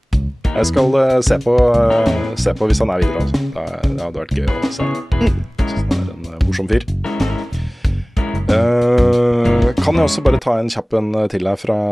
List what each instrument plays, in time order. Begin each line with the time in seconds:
0.13 fingered electric bass C#2, kick, closed hi-hat
0.45 clean electric guitar B3 E4 G#4 B4, kick, closed hi-hat
0.62 fingered electric bass E2
0.77 fingered electric bass C#3, snare, closed hi-hat
1.10 muted fingered electric bass stroke, closed hi-hat
1.26 fingered electric bass C#3, kick, snare, closed hi-hat
1.41 closed hi-hat
1.58 muted fingered electric bass stroke, kick
1.74 fingered electric bass C#2, closed hi-hat
1.90 clean electric guitar B3 E4 G#4 B4, snare
2.06 fingered electric bass E2, clean electric guitar B3 E4 G#4 B4, snare, closed hi-hat
2.23 snare
2.38 fingered electric bass B1, closed hi-hat
2.55 snare
2.70 fingered electric bass C#2, kick, closed hi-hat
3.02 clean electric guitar B3 E4 G#4 B4, kick, closed hi-hat
3.19 fingered electric bass C#2, closed hi-hat
3.34 fingered electric bass C#3, snare, closed hi-hat
3.67 muted fingered electric bass stroke, closed hi-hat
3.83 fingered electric bass C#3, kick, snare, closed hi-hat
3.98 closed hi-hat
4.16 muted fingered electric bass stroke
4.31 fingered electric bass C#2, closed hi-hat
4.47 clean electric guitar B3 E4 G#4 B4, kick, snare
4.62 snare, closed hi-hat
4.79 fingered electric bass C#3, clean electric guitar B3 E4 G#4 C#5
4.95 closed hi-hat
5.12 fingered electric bass E1, clean electric guitar B3 E4 G#4 B4, kick
5.27 fingered electric bass F#1, kick, closed hi-hat
5.59 clean electric guitar G#3 C#4 E4 A#4, kick, closed hi-hat
5.77 fingered electric bass G#1
5.91 fingered electric bass F#2, snare, closed hi-hat
6.24 muted fingered electric bass stroke, closed hi-hat
6.40 fingered electric bass F#2, kick, snare
6.55 closed hi-hat
6.73 muted fingered electric bass stroke, kick
6.88 fingered electric bass F#1, closed hi-hat
7.04 clean electric guitar G#3 C#4 E4 A#4, snare
7.20 fingered electric bass G#1, clean electric guitar G#3 C#4 E4 A#4, snare, closed hi-hat
7.37 snare
7.52 fingered electric bass E1, closed hi-hat
7.85 fingered electric bass F#1, kick, closed hi-hat
8.17 clean electric guitar G#3 C#4 E4 A#4, kick, closed hi-hat
8.33 fingered electric bass F#1, closed hi-hat
8.49 fingered electric bass F#2, snare, closed hi-hat
8.81 muted fingered electric bass stroke, closed hi-hat
8.98 fingered electric bass F#2, kick, snare, closed hi-hat
9.13 closed hi-hat
9.31 muted fingered electric bass stroke
9.45 fingered electric bass F#1, clean electric guitar G#3 C#4 E4 A#4, closed hi-hat
9.62 kick, snare
9.77 fingered electric bass F#2, snare, closed hi-hat
9.95 fingered electric bass E2, clean electric guitar G#3 C#4 E4 C#5
10.09 closed hi-hat
10.26 fingered electric bass B1, clean electric guitar G#3 C#4 E4 A#4, kick